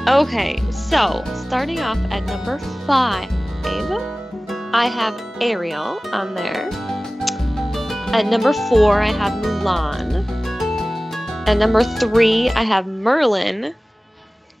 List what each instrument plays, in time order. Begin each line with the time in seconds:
Already playing: fingered electric bass E2, nylon-string guitar A2 G#3 C#4 E4, cavaquinho C#5
0.06 cavaquinho C#5 E5 G#5, pandeiro, maracas
0.23 muted cavaquinho stroke, pandeiro
0.39 cavaquinho C#5 E5 G#5, pandeiro, maracas, surdo
0.57 fingered electric bass A1, nylon-string guitar E3 G#3 C#4 E4, pandeiro, maracas, surdo
0.75 cavaquinho C#5 E5 G#5, pandeiro, maracas
0.91 cavaquinho A4 C#5 E5 F#5 G#5, pandeiro, maracas
1.07 nylon-string guitar A3 C#4 D#4, cavaquinho C#5 E5 G#5, pandeiro, maracas, surdo
1.25 fingered electric bass B1, nylon-string guitar B2, cavaquinho D#4 A4 B4 D#5, pandeiro, maracas, surdo
1.42 cavaquinho A4 B4 D#5, pandeiro, maracas
1.58 nylon-string guitar A3 C#4 D#4, muted cavaquinho stroke, pandeiro
1.75 cavaquinho A4 B4 E5, pandeiro, maracas, surdo
1.94 fingered electric bass F#2, nylon-string guitar F#3, pandeiro, maracas, surdo
2.10 nylon-string guitar A3 C#4 D#4, cavaquinho A4 B4 D#5, pandeiro, maracas
2.26 cavaquinho D#4 A4 B4 D#5 F#5, pandeiro
2.45 nylon-string guitar A3 C#4 D#4, pandeiro, maracas, surdo
2.60 fingered electric bass F#2, nylon-string guitar B2 A3 C#4 D#4, cavaquinho D#4 A4 B4 D#5, pandeiro, maracas, surdo
2.79 cavaquinho A4 B4 D#5, pandeiro, maracas
2.95 muted cavaquinho stroke, pandeiro
3.10 cavaquinho A4 B4 E5, pandeiro, maracas, surdo
3.30 fingered electric bass D#2, nylon-string guitar F#3 A3 C#4, pandeiro, maracas, surdo
3.47 cavaquinho A4 B4 D#5, pandeiro, maracas
3.63 cavaquinho D#4 A4 B4 D#5, pandeiro, maracas
3.80 nylon-string guitar G#3 D#4 F#4, cavaquinho A4 B4 D#5, pandeiro, maracas, surdo
3.99 nylon-string guitar E3, cavaquinho D#4 G#4 B4 E5
4.16 cavaquinho G#4 B4 E5
4.31 nylon-string guitar G#3 D#4 F#4, muted cavaquinho stroke
4.47 nylon-string guitar G#3 D#4 F#4, cavaquinho G#4 B4 C#5 E5
4.65 nylon-string guitar B2
4.83 nylon-string guitar G#3 D#4 F#4, cavaquinho G#4 B4 E5
4.99 cavaquinho G#4 B4 D#5 E5
5.18 cavaquinho E5
5.34 nylon-string guitar E3 G#3 F#4, cavaquinho D#4 G#4 B4 E5
5.52 cavaquinho G#4 B4 E5
5.67 cavaquinho B4, muted cavaquinho stroke
5.83 cavaquinho G#4 B4 E5
6.02 nylon-string guitar B2 G#3 F#4, cavaquinho D#5
6.20 cavaquinho G#4 B4 E5
6.36 cavaquinho D#4 G#4 B4 E5
6.52 nylon-string guitar B3 D4 A4, cavaquinho G#4 B4 E5 F#5
6.71 fingered electric bass G2, nylon-string guitar G3, cavaquinho D4 A4 B4 E5 G5, pandeiro, maracas, surdo
6.88 nylon-string guitar B3 D4 A4, cavaquinho A4 B4 G5, pandeiro, tamborim, maracas
7.04 muted cavaquinho stroke, pandeiro, tamborim, maracas
7.20 fingered electric bass G2, cavaquinho A4 B4 G5, pandeiro, maracas
7.38 fingered electric bass D2, nylon-string guitar D3 B3 D4 A4, pandeiro, maracas, surdo
7.57 cavaquinho A4 B4 G5, pandeiro, tamborim, maracas
7.72 nylon-string guitar B3 D4 A4, cavaquinho D4 A4 B4 D5 G5, pandeiro, maracas
7.87 fingered electric bass G2, cavaquinho B4, pandeiro, tamborim, maracas
8.06 fingered electric bass G3, nylon-string guitar G3 B3 D4 A4, cavaquinho D4 A4 B4 G5, pandeiro, tamborim, maracas, surdo
8.24 cavaquinho A4 B4 G5, pandeiro, maracas
8.40 nylon-string guitar B3 D4 A4, cavaquinho A4, muted cavaquinho stroke, pandeiro
8.56 fingered electric bass G2, cavaquinho A4 B4 G5, pandeiro, maracas
8.74 fingered electric bass F2, nylon-string guitar D3, cavaquinho C#5, pandeiro, tamborim, maracas, surdo
8.92 nylon-string guitar B3 D4 A4, cavaquinho A4 B4 G5, pandeiro, tamborim, maracas
9.08 cavaquinho D4 A4 B4 D5 G5, pandeiro
9.24 cavaquinho A4 B4 E5 G5, pandeiro, tamborim, maracas
9.42 fingered electric bass E2, nylon-string guitar E3 B3 F#4 B4, cavaquinho B4 D#5 E5 F#5, pandeiro, maracas, surdo
9.61 cavaquinho E5 F#5, pandeiro, tamborim, maracas
9.76 muted cavaquinho stroke, pandeiro, tamborim, maracas, surdo
9.91 fingered electric bass E2, nylon-string guitar B3 F#4 B4, cavaquinho F#5, pandeiro, maracas
10.10 fingered electric bass B1, nylon-string guitar B2, pandeiro, maracas, surdo
10.28 nylon-string guitar B3 F#4 B4, cavaquinho E5 F#5, pandeiro, tamborim, maracas
10.44 cavaquinho B4 C#5 E5 F#5, pandeiro
10.60 fingered electric bass E2, cavaquinho A4, pandeiro, tamborim, maracas
10.78 nylon-string guitar E3 B3 F#4 B4, fingered electric bass E3, cavaquinho B4 E5 F#5, pandeiro, tamborim, maracas, surdo
10.95 cavaquinho E5 F#5, pandeiro, maracas
11.11 cavaquinho C#5, muted cavaquinho stroke, pandeiro
11.27 fingered electric bass E2, nylon-string guitar B3 F#4 B4, cavaquinho E5 F#5, pandeiro, maracas
11.46 fingered electric bass E2, nylon-string guitar B2, cavaquinho E5, pandeiro, tamborim, maracas, surdo
11.63 nylon-string guitar B3 F#4 B4, cavaquinho E5 F#5, pandeiro, tamborim, maracas
11.79 cavaquinho B4 E5 F#5, pandeiro, maracas
11.96 cavaquinho E5 F#5 G#5, pandeiro, tamborim, maracas
12.14 fingered electric bass A1, nylon-string guitar A3 C4 E4 B4, cavaquinho A4 B4 C5 F#5 A5, pandeiro, maracas, surdo
12.32 cavaquinho B4 C5 A5, pandeiro, tamborim, maracas
12.47 nylon-string guitar C4 E4 B4, cavaquinho E5, muted cavaquinho stroke, pandeiro, tamborim, surdo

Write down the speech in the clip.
Okay, so starting off at number five, I have Ariel on there. At number four, I have Mulan. At number three, I have Merlin.